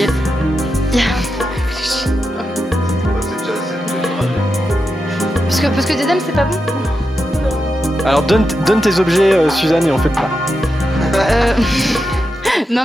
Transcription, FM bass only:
0.08 C2
0.74 G1
2.06 F2
2.72 F2
4.21 B2
4.37 G2
5.36 F2
6.35 G#2
7.00 C2
7.33 C2
10.63 C2
11.29 G1

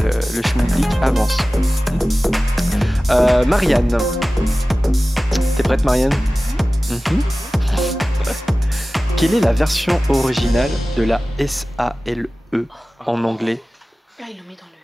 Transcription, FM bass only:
1.06 G#1
1.53 G#1
2.01 F1
2.24 F1
2.81 F1
3.19 F1
3.66 F1
4.37 F1
4.84 G#1
5.31 G#1
5.65 F1
6.12 F1
10.37 F1

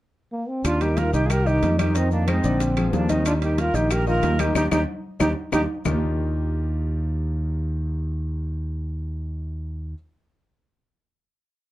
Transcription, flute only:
0.65 F4
0.82 G4
0.98 A#4
1.14 G4
1.26 G#4
1.30 A#4
1.47 G4
1.79 G4
1.95 D#4
2.12 D4
2.28 D#4
2.94 D4
3.10 D#4
3.26 F4
3.42 G4
3.58 A#4
3.75 G4
3.92 A#4
4.08 A#4
4.40 G4
4.56 G4
4.73 G4
5.21 G4
5.54 G4

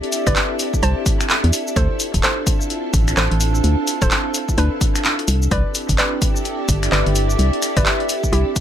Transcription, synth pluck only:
0.27 B4 D5
0.83 C5 A5
1.76 A4 C5
2.23 A4 C5
3.17 A4 C5
4.02 A4 C5
4.58 D4 B4
5.51 B4 D5
5.98 B4 D5
6.92 B4 D5
7.77 B4 D5
8.33 E4 G4

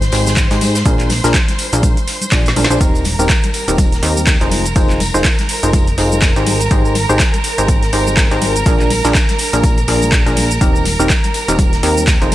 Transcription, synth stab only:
0.12 D#4 G4 G#4 C5
0.51 D#4 G4 G#4 C5
0.86 D4 F4 G#4 A#4
1.24 D4 F4 G#4 A#4
1.73 D4 F4 G#4 A#4
2.32 D4 F4 G#4 D5
2.56 D4 F4 G#4 A#4
2.70 D4 F4 G#4 C5
2.81 C4 D#4 G4 A#4
3.19 C4 D#4 G4 A#4
3.68 C4 D#4 G4 A#4
4.03 C4 D#4 G4 A#4
4.41 D#4 F4 G#4 C5
4.76 D#4 F4 G#4 C5
5.14 D#4 F4 G#4 C5
5.63 D#4 F4 G#4 C5
5.98 D#4 F4 G#4 C5
6.36 D#4 G4 G#4 C5
6.71 D#4 G4 G#4 C5
7.09 D#4 G4 G#4 C5
7.58 D#4 G4 G#4 C5
7.93 D#4 G4 G#4 C5
8.31 D#4 G4 G#4 C5
8.66 D4 F4 G#4 A#4
9.05 D4 F4 G#4 A#4
9.53 D4 F4 G#4 A#4
9.88 D4 F4 G#4 A#4
10.26 D4 F4 G#4 A#4
10.61 C4 D#4 G4 A#4
11.00 C4 D#4 G4 A#4
11.48 C4 D#4 G4 A#4
11.83 C4 D#4 G4 A#4
12.22 D#4 F4 G#4 C5

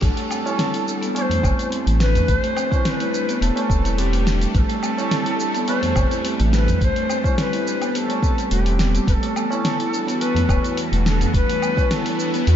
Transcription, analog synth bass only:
0.02 A1
1.44 G1
1.87 A1
2.29 A1
3.41 E1
3.70 E1
4.55 A1
5.96 G1
6.40 A1
6.81 A1
8.51 E1
9.07 E1
10.49 D1
10.92 E1
11.34 E1
12.47 E2

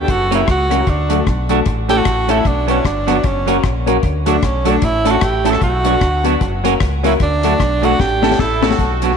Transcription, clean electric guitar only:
0.08 muted clean electric guitar stroke
0.30 F#3 A#3 C#4 F#4
0.70 F#3 A#3 C#4 F#4
1.09 F#3 A3 D4 F#4
1.49 F#3 A3 D4 F#4
1.89 A3 C#4 E4 A4
2.28 A3 C#4 E4 A4
2.67 F#3 B3 D4 F#4
3.07 F#3 B3 D4 F#4
3.23 muted clean electric guitar stroke
3.46 F#3 A#3 C#4 F#4
3.87 F#3 A#3 C#4 F#4
4.26 F#3 A3 D4 F#4
4.65 F#3 A3 D4 F#4
4.82 muted clean electric guitar stroke
5.05 A3 C#4 E4 A4
5.45 A3 C#4 E4 A4
5.85 F#3 B3 D4 F#4
6.24 F#3 B3 D4 F#4
6.41 muted clean electric guitar stroke
6.64 F#3 A#3 C#4 F#4
7.04 F#3 A#3 C#4 F#4
7.44 F#3 A3 D4 F#4
7.82 F#3 A3 D4 F#4
7.99 muted clean electric guitar stroke
8.22 A3 C#4 E4 A4
8.62 A3 C#4 E4 A4
9.02 F#3 B3 D4 F#4

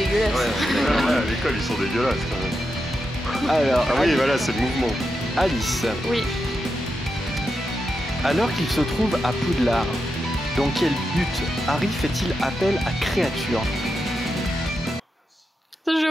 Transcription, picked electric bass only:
0.05 E1
0.26 E2
0.48 E1
0.68 E1
0.88 D2
1.10 E1
1.29 E1
1.50 E1
1.71 E1
1.92 A1
2.11 E1
2.32 E1
2.53 E1
2.75 E1
2.94 E1
3.15 E1
3.37 E1
3.58 E2
3.77 D2
3.97 A#1
4.20 B1
4.39 D#2
4.59 E1
4.79 E1
5.00 E1
5.21 A1
5.41 E1
5.62 E1
5.83 E1
6.05 E1
6.24 E1
6.44 E1
6.67 E1
6.88 F#1
7.06 G1
7.27 A1
7.49 B1
7.69 B1
7.89 E1
8.10 E1
8.31 E1
8.51 A1
8.71 E1
8.92 E1
9.13 E1
9.33 E1
9.53 E1
9.73 E1
9.95 E1
10.15 E2
10.34 D2
10.55 A#1
10.78 B1
10.98 F#2
11.17 E1
11.38 E1
11.59 E1
11.81 A1
11.99 E1
12.20 E1
12.42 E1
12.62 E1
12.81 E1
13.02 E1
13.24 E1
13.45 F#1
13.64 G1
13.86 A1
14.06 B1
14.27 D2
14.46 E1
14.66 E1
14.77 E1

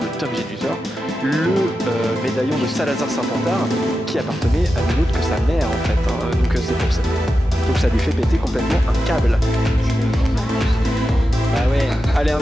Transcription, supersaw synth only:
Already playing: B3 E4 G4
0.25 B3 E4 B4
0.61 C4 E4 A4
0.97 C4 E4 A4
1.32 C4 E4 B4
1.56 C4 E4 G4
1.80 C4 E4 A4
2.16 C4 E4 C5
2.52 C4 E4 A4
2.87 C4 E4 A4
3.23 C4 E4 B4
3.47 C4 E4 G4
3.71 C4 E4 A4
4.42 B3 E4 G4
4.78 B3 E4 G4
5.13 B3 E4 A4
5.37 B3 E4 G4
5.61 B3 E4 G4
5.97 B3 E4 B4
6.33 B3 E4 G4
6.68 B3 E4 G4
7.04 B3 E4 A4
7.28 B3 E4 G4
7.52 B3 E4 G4
7.87 B3 E4 B4
8.23 C4 E4 A4
8.59 C4 E4 A4
8.94 C4 E4 B4
9.18 C4 E4 G4
9.42 C4 E4 A4
9.78 C4 E4 C5
10.13 C4 E4 A4
10.49 C4 E4 A4
10.85 C4 E4 B4
11.09 C4 E4 G4
11.33 C4 E4 G4
11.68 C4 E4 B4
12.04 C4 F4 A4

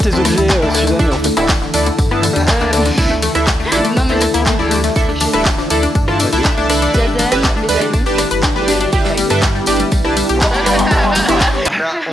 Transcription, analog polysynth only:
0.13 D4 E4 A4 A5
0.62 D4 E4 A4 D5
0.99 D4 E4 A4 E5
1.37 D4 E4 A4 E5
1.74 D4 E4 A4 D5
2.11 D4 E4 A4 A5
2.61 D4 E4 A4 D5
2.98 D4 E4 A4 E5
3.35 D4 E4 A4 E5
3.72 D4 E4 A4 D5
4.10 D4 E4 A4 A5
4.59 D4 E4 A4 D5
4.96 D4 E4 A4 E5
5.33 D4 E4 A4 E5
5.70 D4 E4 A4 D5
6.08 D4 E4 A4 A5
6.33 D4 E4 A4 E5
6.57 D4 E4 A4 A5
6.70 D4 E4 A4 D5
6.94 D4 G4 B4 E5
7.32 D4 G4 B4 E5
7.69 D4 G4 B4 D5
8.06 D4 G4 B4 A5
8.56 D4 G4 B4 D5
8.93 D4 G4 B4 E5
9.30 D4 G4 B4 E5
9.67 D4 G4 B4 D5
10.05 D4 G4 B4 A5
10.54 D4 G4 B4 D5
10.91 D4 G4 B4 E5
11.29 D4 G4 B4 E5

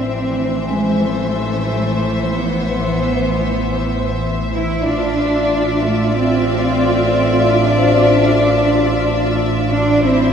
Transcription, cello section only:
Already playing: C4
0.69 G#3
1.01 A3
2.29 B3
4.56 E4
4.88 D4
5.84 A3
6.16 C4
7.45 D4
9.72 D4
10.04 C4

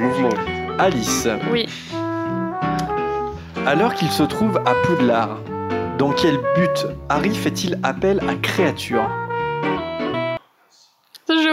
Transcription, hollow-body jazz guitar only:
1.06 A3 C4 D#4
1.41 E3 G3 D4 F#4
2.62 E3 G3 D4 F#4
2.97 B3 E4 G#4
3.56 F#3 A#3 E4 G4
4.98 A3 D4 F#4
5.70 B3 F4 A4
7.14 F#3 C#4 E4 A4
8.21 F#3 C#4 E4 A4
8.57 F#3 D4 E4 A#4
9.63 F#3 D4 E4 A#4
9.99 B3 D4 A4 C#5

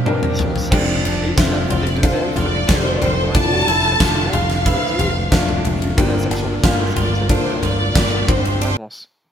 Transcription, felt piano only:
Already playing: C4 D4 G4 D5 F5
0.06 C4 D4 G4 A#4
0.71 C3 C4 D4 F4 A4 D5
1.36 C4 D4 F4 A4 E5
2.02 C4 D4 F4 A4 F5
2.68 C4 D4 F4 A4 D5
3.34 F3 A3 D4 E4 F4 D5
4.00 A3 D4 F4 G4 E5
4.65 F3 A3 D4 B4
4.73 C5
5.31 A3 D4 F4 F5
5.97 G2 D3 A#3 D4 F4 G4 D5
6.62 A#3 D4 F4 G4 F5
7.28 A#3 D4 F4 G4 A4
7.94 A#3 D4 F4 G4 D5
8.28 G2 G3 D4 G4 C5

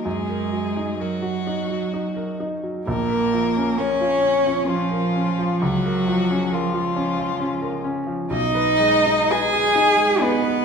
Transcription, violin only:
0.05 G#4
1.01 F#4
2.87 A#4
3.80 C#5
4.69 F4
5.62 F#4
6.54 F4
8.32 D#5
9.31 G#5
10.22 B4

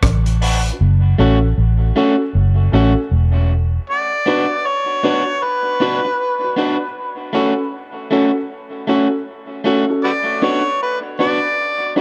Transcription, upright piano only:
0.41 D4 F#4 B4
0.66 F#4 B4
1.18 C#4 F#4 A4
1.96 C#4 F#4 A4
2.72 C#4 F#4 A4
4.27 D4 F#4 B4
5.04 D4 F#4 B4
5.81 D4 F#4 B4
6.44 F#4 B4
6.57 D4 F#4 B4
7.34 C#4 F#4 A4
8.11 C#4 F#4 A4
8.88 C#4 F#4 A4
9.65 C#4 F#4 A4
9.90 C#4 F#4 A4
10.42 D4 F#4 B4
11.19 D4 F#4 B4
11.96 D4 F#4 B4

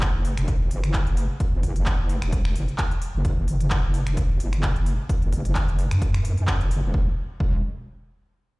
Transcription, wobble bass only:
Already playing: F#1
0.14 F#1
0.38 E1
0.71 F#1
0.84 F#1
1.07 F#1
1.53 F#1
1.99 F#1
2.22 E1
2.56 F#1
3.14 F#1
3.25 F#1
3.48 F#1
3.84 F#1
4.07 E1
4.40 F#1
4.53 F#1
4.76 F#1
5.22 F#1
5.68 F#1
5.91 F#2
6.25 F#2
6.61 F#1
6.84 E1
6.94 E1
7.40 E1

